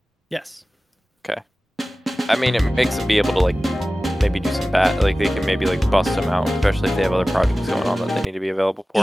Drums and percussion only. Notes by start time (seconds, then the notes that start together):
1.79 snare
2.06 snare
2.19 snare
2.33 snare
2.46 mid tom
2.59 kick, closed hi-hat
2.84 snare, closed hi-hat
3.00 closed hi-hat
3.24 snare, closed hi-hat
3.40 kick, closed hi-hat
3.64 snare, closed hi-hat
3.82 closed hi-hat
4.04 snare, closed hi-hat
4.21 kick, closed hi-hat
4.44 snare, closed hi-hat
4.61 closed hi-hat
4.84 snare, closed hi-hat
5.01 kick, closed hi-hat
5.25 snare, closed hi-hat
5.42 closed hi-hat
5.65 snare, closed hi-hat
5.82 kick, closed hi-hat
6.05 snare, closed hi-hat
6.22 closed hi-hat
6.46 snare, closed hi-hat
6.63 kick, closed hi-hat
6.86 snare, closed hi-hat
7.04 closed hi-hat
7.27 snare, closed hi-hat
7.43 kick, snare
7.56 snare
7.68 snare
7.76 snare
7.84 snare
7.96 snare
8.08 snare
8.16 snare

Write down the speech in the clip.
Yes. Okay. I mean, it makes them be able to like maybe do some bat like they can maybe like bust them out, especially if they have other projects going on that they need to be available for.